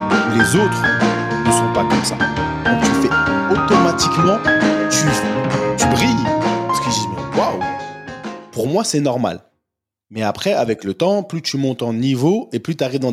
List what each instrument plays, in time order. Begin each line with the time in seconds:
Already playing: fingered electric bass G2, grand piano C#6
0.11 upright piano A#3 D#4 G4 A#4, clean electric guitar D#4 G4 A#4, hollow-body jazz guitar G4, grand piano F6, snare, clap, ride, tambourine
0.40 fingered electric bass F2, upright piano A#3 D#4 G4 A#4, grand piano G6, kick, ride, tambourine
0.56 fingered electric bass A#1, upright piano A#3 D4 F4 A#4, ride
0.84 upright piano A#3 D4 F4 A#4, hollow-body jazz guitar D4, grand piano G#6, kick, ride, tambourine
0.93 fingered electric bass A#1
1.00 fingered electric bass A#1, upright piano A#3 D4 F4 A#4, clean electric guitar D4 F4 A#4, hollow-body jazz guitar F4, snare, clap, ride, tambourine
1.17 snare
1.29 fingered electric bass D2, upright piano A#3 D4 F4 A#4, ride, tambourine
1.45 fingered electric bass A#1, upright piano A#3 D4 F4 A#4, hollow-body jazz guitar F4, kick, ride, tambourine
1.74 fingered electric bass D2, upright piano A#3 D4 F4 A#4, kick, ride
1.91 fingered electric bass C2, upright piano A#3 D4 F4 A#4, clean electric guitar D4 F4 A#4, snare, clap, ride, tambourine
2.20 fingered electric bass D2, upright piano A#3 D4 F4 A#4, hollow-body jazz guitar D4, grand piano G6, kick, ride, tambourine
2.36 fingered electric bass D#2, upright piano C#4 D#4 G4 A#4, kick, ride, tambourine
2.65 hollow-body jazz guitar A#3, upright piano C#4 D#4 G4 A#4, grand piano G6, kick, ride, tambourine
2.73 fingered electric bass D#2
2.82 clean electric guitar C#4 G4 A#4, hollow-body jazz guitar C#4, upright piano C#4 D#4 G4 A#4, snare, clap, ride, tambourine
3.09 fingered electric bass D#2, upright piano C#4 D#4 G4 A#4, grand piano F6, snare, ride, tambourine
3.26 fingered electric bass G2, upright piano C#4 D#4 G4 A#4, hollow-body jazz guitar C#4, kick, ride, tambourine
3.55 fingered electric bass D#2, upright piano C#4 D#4 G4 A#4, grand piano D#6, kick, ride
3.71 fingered electric bass F1, clean electric guitar C#4 G4 A#4, upright piano C#4 D#4 G4 A#4, hollow-body jazz guitar F4, grand piano C#6, snare, clap, ride, tambourine
4.00 fingered electric bass G1, upright piano C#4 D#4 G4 A#4, grand piano D#6, kick, ride, tambourine
4.16 fingered electric bass G#1, upright piano C4 D#4 G#4 C5, grand piano D#6, ride, tambourine
4.44 upright piano C4 D#4 G#4 C5, hollow-body jazz guitar D#4, grand piano G#6, kick, ride, tambourine
4.55 fingered electric bass G#1
4.61 fingered electric bass G#1, upright piano C4 D#4 G#4 C5, hollow-body jazz guitar D#4, clean electric guitar D#4 G#4 C5, snare, clap, ride, tambourine
4.78 snare
4.89 fingered electric bass C2, upright piano C4 D#4 G#4 C5, ride, tambourine
5.06 hollow-body jazz guitar C4, upright piano C4 D#4 G#4 C5, kick, snare, tambourine
5.22 fingered electric bass G#2, snare
5.35 fingered electric bass C3, upright piano C4 D#4 G#4 C5
5.44 fingered electric bass C2, high tom
5.51 upright piano C4 D#4 G#4 C5, clean electric guitar D#4 G#4 C5, clap, mid tom, tambourine
5.67 fingered electric bass C2
5.80 fingered electric bass G#1, hollow-body jazz guitar A#3, upright piano C4 D#4 G#4 C5, grand piano G#5, floor tom, tambourine
5.91 floor tom
5.98 fingered electric bass A#1, upright piano C#4 F4 A#4, kick, closed hi-hat, tambourine
6.25 upright piano C#4 F4 A#4, hollow-body jazz guitar D#4, grand piano A#5, kick, closed hi-hat, tambourine
6.36 fingered electric bass A#1
6.42 fingered electric bass A#1, upright piano C#4 F4 A#4, hollow-body jazz guitar F4, clean electric guitar F4 A#4 C#5, snare, clap, closed hi-hat, tambourine
6.69 fingered electric bass C#2, upright piano C#4 F4 A#4, grand piano C6, snare, closed hi-hat, tambourine
6.81 clean electric guitar F4 A#4 C#5
6.86 fingered electric bass A#1, upright piano C#4 F4 A#4, grand piano A#5, kick, closed hi-hat, tambourine
7.15 fingered electric bass C#2, upright piano C#4 F4 A#4, hollow-body jazz guitar C#4, kick, closed hi-hat
7.32 fingered electric bass F1, upright piano C#4 F4 A#4, clean electric guitar F4 A#4 C#5, snare, clap, closed hi-hat, tambourine
7.61 fingered electric bass G1, upright piano C#4 F4 A#4, hollow-body jazz guitar C#4, clean electric guitar F4 A#4, grand piano G#5, kick, closed hi-hat, tambourine
7.65 clean electric guitar C#5
7.78 fingered electric bass G#1, upright piano C4 F#4 G#4, closed hi-hat
8.06 upright piano C4 F#4 G#4, hollow-body jazz guitar C4, kick, closed hi-hat, tambourine
8.16 fingered electric bass G#1
8.24 upright piano C4 F#4 G#4, clean electric guitar D#4 F#4 C5, hollow-body jazz guitar F4, snare, clap, closed hi-hat, tambourine
8.40 snare
8.52 fingered electric bass G#1, upright piano C4 F#4 G#4, closed hi-hat, tambourine
8.68 fingered electric bass C2, upright piano C4 F#4 G#4, hollow-body jazz guitar D#4, kick, closed hi-hat, tambourine
8.97 fingered electric bass G#1, upright piano C4 F#4 G#4, hollow-body jazz guitar C4, kick, closed hi-hat
9.13 fingered electric bass F1, hollow-body jazz guitar A#3, upright piano C4 F#4 G#4, clean electric guitar D#4 F#4 C5, snare, clap, tambourine
9.29 high tom
9.41 fingered electric bass F#1, upright piano C4 F#4 G#4, clean electric guitar D#4 F#4, mid tom, tambourine
9.45 clean electric guitar C5
9.52 floor tom